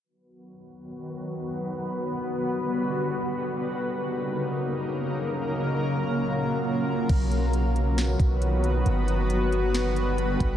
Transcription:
0.04 1.78 D#3 medium
0.04 1.78 F#3 medium
0.04 3.53 B3 medium
0.04 1.78 F#4 medium
0.04 3.53 B4 medium
1.80 3.55 D3 medium
1.80 3.55 G3 medium
1.80 3.55 F#4 medium
3.57 7.06 C#3 medium
3.57 5.31 F#3 medium
3.57 7.06 A#3 medium
3.57 5.31 D#4 medium
3.57 7.06 A#4 medium
5.33 7.08 F#3 medium
5.33 7.08 F4 medium
7.09 8.16 B1 loud
7.09 8.84 D#3 medium
7.09 8.84 F#3 medium
7.09 10.56 B3 medium
7.09 10.56 F#4 medium
7.09 10.56 B4 medium
7.09 kick loud
7.09 closed hi-hat medium
7.09 crash medium
7.32 closed hi-hat medium
7.53 closed hi-hat medium
7.76 closed hi-hat medium
7.98 snare loud
7.98 closed hi-hat medium
8.20 8.83 B1 loud
8.20 kick medium
8.20 closed hi-hat medium
8.42 closed hi-hat medium
8.64 closed hi-hat medium
8.86 10.36 G1 loud
8.86 10.56 D3 medium
8.86 10.56 G3 medium
8.86 closed hi-hat medium
9.08 closed hi-hat medium
9.30 closed hi-hat medium
9.52 closed hi-hat medium
9.74 snare loud
9.74 closed hi-hat medium
9.96 closed hi-hat medium
10.18 closed hi-hat medium
10.40 10.56 G1 loud
10.40 kick loud
10.40 closed hi-hat medium

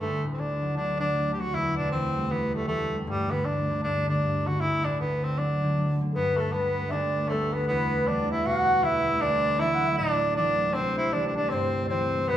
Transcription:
0.00 6.14 D2 medium
0.00 1.59 D2 medium
0.00 0.24 A3 medium
0.24 0.44 A2 soft
0.34 0.41 C4 medium
0.38 0.76 D3 soft
0.38 0.77 D4 medium
0.62 0.82 F#3 medium
0.77 1.14 D3 medium
0.77 0.99 D4 medium
1.00 1.21 F#3 soft
1.00 1.31 D4 medium
1.15 1.59 D3 medium
1.34 1.42 G4 medium
1.38 1.59 F#3 medium
1.38 1.56 F#4 medium
1.54 3.12 E2 medium
1.54 1.77 E4 loud
1.77 3.13 B2 soft
1.77 1.91 D4 medium
1.92 2.30 E3 soft
1.92 2.32 C4 medium
2.16 2.54 G3 medium
2.31 2.67 E3 medium
2.31 2.54 B3 medium
2.55 2.92 G3 soft
2.55 2.67 A3 medium
2.68 3.12 E3 medium
2.68 2.97 A3 medium
2.93 3.12 G3 medium
3.07 3.45 G2 medium
3.07 3.32 G3 medium
3.31 3.69 D3 soft
3.31 3.47 B3 medium
3.45 3.83 G2 soft
3.45 3.83 D4 medium
3.70 4.07 D3 medium
3.84 4.22 G2 medium
3.84 4.06 D4 medium
4.09 4.46 D3 soft
4.09 4.48 D4 medium
4.23 4.66 G2 medium
4.47 4.66 D3 medium
4.47 4.62 F#4 medium
4.61 6.20 D2 medium
4.61 4.86 E4 medium
4.84 5.05 A2 medium
4.84 4.99 D4 medium
5.00 5.62 D3 soft
5.00 5.25 B3 medium
5.23 6.54 A3 medium
5.23 5.40 C4 medium
5.38 5.63 F#3 medium
5.38 6.01 D4 medium
5.63 6.00 D3 soft
5.78 6.01 F#3 medium
6.01 6.20 D3 soft
6.12 12.28 D2 medium
6.12 6.97 G2 medium
6.12 6.39 B3 medium
6.12 6.17 A4 soft
6.12 6.42 B4 medium
6.37 6.54 A3 medium
6.37 6.54 A4 medium
6.52 7.29 G3 soft
6.52 7.31 A3 soft
6.52 6.93 B3 medium
6.52 7.31 B3 medium
6.52 6.85 B4 medium
6.88 7.30 D4 medium
6.88 6.95 E5 soft
6.93 7.74 D2 medium
6.93 7.33 D5 medium
7.29 7.74 G3 soft
7.29 7.55 A3 medium
7.29 10.64 A3 soft
7.29 8.08 B3 medium
7.29 7.55 A4 medium
7.53 7.67 B3 medium
7.53 7.69 B4 medium
7.67 9.28 E2 medium
7.67 8.09 B3 medium
7.67 8.10 B4 medium
8.08 8.51 E3 soft
8.08 8.83 G3 soft
8.08 8.84 B3 soft
8.08 8.30 D4 medium
8.08 8.33 D5 medium
8.31 8.48 E4 medium
8.31 8.46 E5 medium
8.45 9.28 B2 medium
8.45 8.85 F#4 medium
8.45 8.86 F#5 medium
8.83 9.28 E3 soft
8.83 9.28 G3 soft
8.83 10.83 B3 medium
8.83 9.23 E4 medium
8.83 9.24 E5 medium
9.21 10.82 D2 medium
9.21 9.61 D4 loud
9.21 9.63 D5 medium
9.59 10.37 E3 soft
9.59 10.37 F#3 soft
9.59 10.39 D4 medium
9.59 9.97 E4 medium
9.59 9.76 E5 medium
9.74 9.88 F#5 medium
9.87 9.92 E5 medium
9.93 10.00 E5 medium
9.97 10.82 A2 medium
9.97 10.34 D4 loud
9.97 10.36 D5 medium
10.36 10.82 E3 soft
10.36 10.82 F#3 soft
10.36 10.75 D4 medium
10.36 12.37 D4 medium
10.36 10.76 D5 medium
10.74 12.35 C2 medium
10.74 10.97 C4 loud
10.74 11.14 C5 medium
10.98 11.14 E4 medium
11.13 11.90 E3 soft
11.13 11.90 G3 soft
11.13 11.91 C4 medium
11.13 11.26 D4 medium
11.13 11.27 D5 medium
11.27 11.36 D4 medium
11.36 11.51 D4 medium
11.36 11.54 D5 medium
11.50 12.35 G2 medium
11.50 11.88 C4 medium
11.50 11.85 C5 medium
11.85 12.29 C4 medium
11.85 11.92 D5 medium
11.91 12.35 E3 soft
11.91 12.35 G3 soft
11.91 12.37 C4 soft
11.91 12.32 C5 medium
12.28 12.37 D2 medium
12.28 12.37 A2 medium
12.28 12.37 B3 loud
12.28 12.37 B4 medium

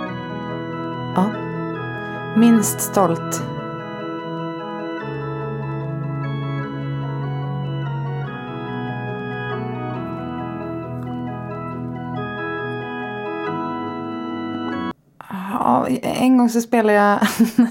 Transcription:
0.08 3.35 E1 medium
0.08 3.35 E2 medium
0.08 1.31 B4 medium
0.30 0.49 G#3 soft
0.51 0.70 E3 medium
0.73 0.91 E4 soft
0.94 1.12 B2 medium
1.14 1.32 G#3 soft
1.34 1.53 E3 soft
1.34 1.69 A4 medium
1.55 1.73 E4 soft
1.75 1.93 B2 soft
1.75 2.55 G#4 medium
1.95 2.14 G#3 soft
2.15 2.34 E3 soft
2.37 2.55 E4 medium
2.57 2.76 B2 soft
2.57 3.37 B4 medium
2.77 2.96 G#3 soft
2.98 3.16 E3 soft
3.19 3.36 E4 medium
3.39 3.57 D2 medium
3.39 3.57 D3 medium
3.39 4.97 B4 loud
3.59 3.78 E4 medium
3.80 3.98 G#3 medium
4.00 4.18 E4 medium
4.20 4.38 E3 soft
4.40 4.58 E4 medium
4.60 4.78 G#3 soft
4.80 4.97 E4 soft
5.00 6.60 C#2 medium
5.00 6.59 C#3 medium
5.00 5.80 A4 medium
5.21 5.40 E4 medium
5.42 5.60 A3 medium
5.62 5.81 E4 medium
5.82 6.00 E3 medium
6.03 6.21 E4 medium
6.23 6.42 A3 medium
6.23 6.58 C#5 loud
6.43 6.60 E4 medium
6.63 8.23 C#2 medium
6.63 8.23 C#3 medium
6.63 7.81 B4 loud
6.82 7.01 E4 medium
7.03 7.21 A#3 medium
7.23 7.42 F#4 medium
7.44 7.62 F#3 medium
7.65 7.83 E4 medium
7.86 8.04 A#3 soft
7.86 8.21 A#4 medium
8.06 8.24 F#4 medium
8.27 9.08 B1 medium
8.27 9.08 B2 medium
8.27 9.49 G#4 medium
8.47 8.66 E4 medium
8.68 8.87 B3 soft
8.89 9.07 G#3 medium
9.10 9.94 B1 medium
9.10 9.94 B2 medium
9.31 9.50 B3 medium
9.52 9.72 A3 soft
9.52 9.89 F#4 medium
9.75 9.93 D#4 soft
9.96 12.12 E1 medium
9.96 12.12 E2 medium
9.96 10.60 E4 medium
10.18 10.38 B3 soft
10.40 10.60 G#3 medium
10.62 10.82 E4 soft
10.84 11.04 B2 soft
11.06 11.26 B3 soft
11.28 11.48 G#3 soft
11.51 11.70 E4 soft
11.73 11.93 B2 soft
11.96 12.14 B3 soft
12.16 12.36 G#3 soft
12.16 13.43 G#4 medium
12.38 12.58 E4 soft
12.60 12.79 B2 soft
12.82 13.02 B3 soft
13.03 13.23 G#3 soft
13.26 13.44 E4 soft
13.46 13.83 G#1 medium
13.46 13.83 G#2 medium
13.46 14.91 B3 soft
13.46 14.91 E4 soft
13.46 14.68 B4 loud
13.88 14.24 A2 medium
14.30 14.66 G#2 medium
14.72 14.91 F#2 medium
14.72 14.91 C#5 medium

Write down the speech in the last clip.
ja. Minst stolt Ja, en gång så spelade jag,